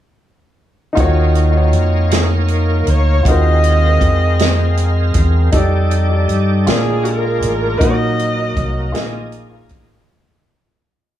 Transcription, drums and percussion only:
0.97 kick, closed hi-hat
1.35 closed hi-hat
1.73 closed hi-hat
2.11 snare, closed hi-hat
2.48 closed hi-hat
2.87 closed hi-hat
3.25 kick, closed hi-hat
3.64 closed hi-hat
4.01 kick, closed hi-hat
4.39 snare, closed hi-hat
4.77 closed hi-hat
5.14 kick, closed hi-hat
5.52 kick, closed hi-hat
5.91 closed hi-hat
6.29 closed hi-hat
6.67 snare, closed hi-hat
7.05 closed hi-hat
7.42 closed hi-hat
7.81 kick, closed hi-hat
8.19 closed hi-hat
8.57 kick, closed hi-hat
8.95 snare, closed hi-hat
9.32 closed hi-hat
9.69 kick, closed hi-hat

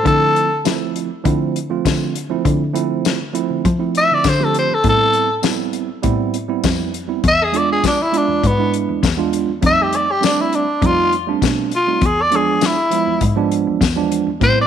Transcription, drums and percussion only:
0.06 kick, closed hi-hat
0.36 closed hi-hat
0.65 snare, closed hi-hat, tambourine
0.96 closed hi-hat
1.25 kick, closed hi-hat
1.56 closed hi-hat
1.85 kick, snare, closed hi-hat, tambourine
2.16 closed hi-hat
2.45 kick, closed hi-hat
2.76 closed hi-hat
3.05 snare, closed hi-hat, tambourine
3.35 closed hi-hat
3.65 kick, closed hi-hat
3.95 closed hi-hat
4.24 kick, snare, closed hi-hat, tambourine
4.54 closed hi-hat
4.84 kick, closed hi-hat
5.13 closed hi-hat
5.43 snare, closed hi-hat, tambourine
5.73 closed hi-hat
6.03 kick, closed hi-hat
6.34 closed hi-hat
6.64 kick, snare, closed hi-hat, tambourine
6.94 closed hi-hat
7.24 kick, closed hi-hat
7.54 closed hi-hat
7.84 kick, snare, closed hi-hat, tambourine
8.14 closed hi-hat
8.43 kick, closed hi-hat
8.74 closed hi-hat
9.03 kick, snare, closed hi-hat, tambourine
9.33 closed hi-hat
9.63 kick, closed hi-hat
9.93 closed hi-hat
10.23 snare, closed hi-hat, tambourine
10.53 closed hi-hat
10.82 kick, closed hi-hat
11.12 closed hi-hat
11.42 kick, snare, closed hi-hat, tambourine
11.71 closed hi-hat
12.02 kick, closed hi-hat
12.32 closed hi-hat
12.61 snare, closed hi-hat, tambourine
12.91 closed hi-hat
13.21 kick, closed hi-hat
13.52 closed hi-hat
13.81 kick, snare, closed hi-hat, tambourine
14.12 closed hi-hat
14.41 kick, closed hi-hat

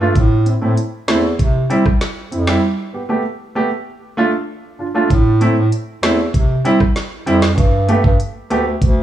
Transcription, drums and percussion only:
0.15 kick, closed hi-hat
0.46 closed hi-hat
0.77 closed hi-hat
1.08 cross-stick, snare, closed hi-hat
1.39 kick, closed hi-hat
1.70 closed hi-hat
1.86 kick, cross-stick
2.01 snare, closed hi-hat
2.32 closed hi-hat
2.47 cross-stick, snare
5.10 kick, closed hi-hat
5.41 closed hi-hat
5.72 closed hi-hat
6.03 cross-stick, snare, closed hi-hat
6.34 kick, closed hi-hat
6.65 closed hi-hat
6.80 kick, cross-stick
6.96 snare, closed hi-hat
7.27 closed hi-hat
7.42 cross-stick, snare
7.58 kick, closed hi-hat
7.89 closed hi-hat
8.04 kick
8.20 closed hi-hat
8.51 closed hi-hat
8.82 kick, closed hi-hat

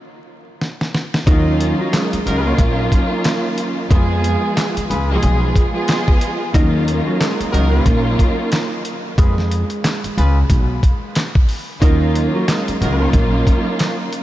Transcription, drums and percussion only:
0.61 snare
0.81 snare
0.94 snare
1.14 snare
1.27 kick, closed hi-hat
1.60 closed hi-hat
1.93 snare, clap, closed hi-hat
2.13 closed hi-hat
2.27 closed hi-hat
2.58 kick, closed hi-hat
2.92 kick, closed hi-hat
3.24 snare, clap, closed hi-hat
3.58 closed hi-hat
3.91 kick, closed hi-hat
4.24 closed hi-hat
4.57 snare, clap, closed hi-hat
4.77 closed hi-hat
4.91 closed hi-hat
5.23 closed hi-hat
5.56 kick, closed hi-hat
5.88 snare, clap, closed hi-hat
6.08 kick
6.21 closed hi-hat
6.54 kick, closed hi-hat
6.88 closed hi-hat
7.21 snare, clap, closed hi-hat
7.41 closed hi-hat
7.54 closed hi-hat
7.86 kick, closed hi-hat
8.19 kick, closed hi-hat
8.52 snare, clap, closed hi-hat
8.85 closed hi-hat
9.18 kick, closed hi-hat
9.38 snare
9.52 closed hi-hat
9.70 closed hi-hat
9.84 snare, clap, closed hi-hat
10.04 closed hi-hat
10.18 closed hi-hat
10.50 kick, closed hi-hat
10.83 kick, closed hi-hat
11.15 snare, clap, closed hi-hat
11.35 kick
11.49 open hi-hat
11.82 kick, closed hi-hat
12.15 closed hi-hat
12.48 snare, clap, closed hi-hat
12.68 closed hi-hat
12.82 closed hi-hat
13.13 kick, closed hi-hat
13.47 kick, closed hi-hat
13.79 snare, clap, closed hi-hat
14.13 closed hi-hat

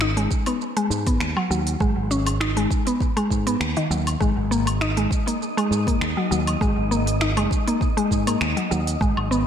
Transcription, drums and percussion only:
0.01 finger snap, shaker
0.17 open hi-hat
0.31 kick, shaker
0.46 open hi-hat, low woodblock, shaker
0.61 shaker
0.77 open hi-hat
0.91 shaker
1.07 kick, open hi-hat, shaker
1.20 finger snap, shaker
1.37 low woodblock
1.51 shaker
1.67 open hi-hat, shaker
1.80 kick, shaker
2.11 shaker
2.27 open hi-hat, low woodblock, shaker
2.41 finger snap, shaker
2.57 open hi-hat
2.70 kick, shaker
2.87 open hi-hat, shaker
3.00 kick, shaker
3.17 open hi-hat, low woodblock
3.31 kick, shaker
3.47 open hi-hat, shaker
3.61 finger snap, shaker
3.77 open hi-hat
3.92 shaker
4.07 open hi-hat, low woodblock, shaker
4.21 kick, shaker
4.52 shaker
4.67 open hi-hat, low woodblock, shaker
4.81 finger snap, shaker
4.97 open hi-hat
5.11 kick, shaker
5.28 open hi-hat, shaker
5.42 shaker
5.58 open hi-hat, low woodblock
5.72 shaker
5.87 kick, open hi-hat, shaker
6.01 finger snap, shaker
6.32 shaker
6.47 open hi-hat, low woodblock, shaker
6.61 kick, shaker
6.92 shaker
7.07 open hi-hat, shaker
7.21 finger snap, shaker
7.37 open hi-hat, low woodblock
7.51 kick, shaker
7.68 open hi-hat, shaker
7.81 kick, shaker
7.98 open hi-hat
8.11 kick, shaker
8.27 open hi-hat, low woodblock, shaker
8.41 finger snap, shaker
8.57 open hi-hat
8.72 shaker
8.87 open hi-hat, shaker
9.01 kick, shaker
9.17 low woodblock
9.32 shaker

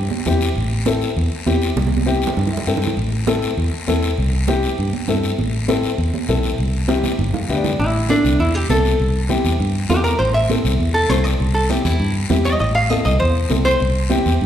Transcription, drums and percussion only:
0.11 high conga
0.26 high conga, low conga, short guiro
0.41 high conga, short guiro
0.56 long guiro
0.71 high conga
0.86 high conga, short guiro
1.01 short guiro
1.17 long guiro
1.46 high conga, short guiro
1.62 high conga, short guiro
1.77 high conga, long guiro
1.87 high conga
1.97 high conga
2.07 short guiro
2.22 short guiro
2.27 low conga
2.37 low conga, long guiro
2.47 low conga
2.57 low conga
2.67 short guiro
2.77 low conga
2.82 short guiro
2.87 low conga
2.97 long guiro
3.12 high conga
3.27 high conga, short guiro
3.42 short guiro
3.58 long guiro
3.88 high conga, short guiro
4.03 high conga, short guiro
4.18 long guiro
4.33 high conga
4.48 high conga, short guiro
4.63 short guiro
4.78 long guiro
4.93 high conga
5.08 high conga, low conga, short guiro
5.23 high conga, short guiro
5.38 high conga, long guiro
5.54 high conga
5.69 high conga, short guiro
5.83 short guiro
5.98 long guiro
6.14 high conga
6.29 high conga, short guiro
6.43 high conga, short guiro
6.58 long guiro
6.74 high conga
6.88 high conga, short guiro
7.04 high conga, short guiro
7.19 low conga, long guiro
7.34 low conga
7.50 short guiro
7.64 low conga, short guiro
7.80 high conga, long guiro
8.10 high conga, short guiro
8.25 short guiro
8.39 high conga, long guiro
8.70 high conga, short guiro
8.85 short guiro
9.00 high conga, long guiro
9.30 high conga, short guiro
9.45 short guiro
9.60 high conga, long guiro
9.90 high conga, low conga, short guiro
10.04 short guiro
10.20 high conga, long guiro
10.50 high conga, short guiro
10.65 short guiro
10.80 high conga, long guiro
11.10 high conga, short guiro
11.25 short guiro
11.40 high conga, long guiro
11.70 high conga, short guiro
11.85 low conga, short guiro
12.00 high conga, long guiro
12.30 high conga, low conga, short guiro
12.45 short guiro
12.60 high conga, long guiro
12.90 high conga, short guiro
13.05 short guiro
13.20 high conga, long guiro
13.50 high conga, short guiro
13.65 short guiro
13.80 high conga, long guiro
14.10 high conga, short guiro
14.26 short guiro
14.41 high conga, long guiro

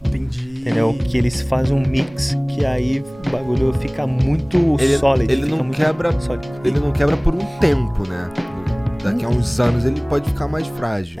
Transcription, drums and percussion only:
0.05 kick, closed hi-hat
0.38 closed hi-hat
0.56 closed hi-hat
0.69 snare, closed hi-hat
1.00 kick, closed hi-hat
1.20 kick, closed hi-hat
1.33 closed hi-hat
1.64 kick, closed hi-hat
1.84 kick, closed hi-hat
1.97 snare, closed hi-hat
2.30 closed hi-hat
2.49 closed hi-hat
2.60 kick, closed hi-hat
2.94 closed hi-hat
3.24 snare, closed hi-hat
3.55 kick, closed hi-hat
3.75 kick
3.88 closed hi-hat
4.19 kick, closed hi-hat
4.39 closed hi-hat
4.52 snare, closed hi-hat
4.85 closed hi-hat
5.15 kick, closed hi-hat
5.49 closed hi-hat
5.79 snare, closed hi-hat
6.11 kick, closed hi-hat
6.43 closed hi-hat
6.75 kick, closed hi-hat
6.95 kick, closed hi-hat
7.08 snare, closed hi-hat
7.40 closed hi-hat
7.71 kick, closed hi-hat
8.05 closed hi-hat
8.35 snare, closed hi-hat
8.67 kick, closed hi-hat
8.86 kick
9.00 closed hi-hat
9.31 kick, closed hi-hat
9.51 closed hi-hat
9.64 snare, closed hi-hat
9.96 closed hi-hat
10.27 kick, closed hi-hat
10.60 closed hi-hat
10.77 closed hi-hat

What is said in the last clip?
Entendi. Entendeu? Que eles fazem um mix que aí o bagulho fica muito Ele, sólido. ele fica não muito quebra. sólido. Ele não quebra por um tempo, né? No- daqui a uns anos ele pode ficar mais frágil.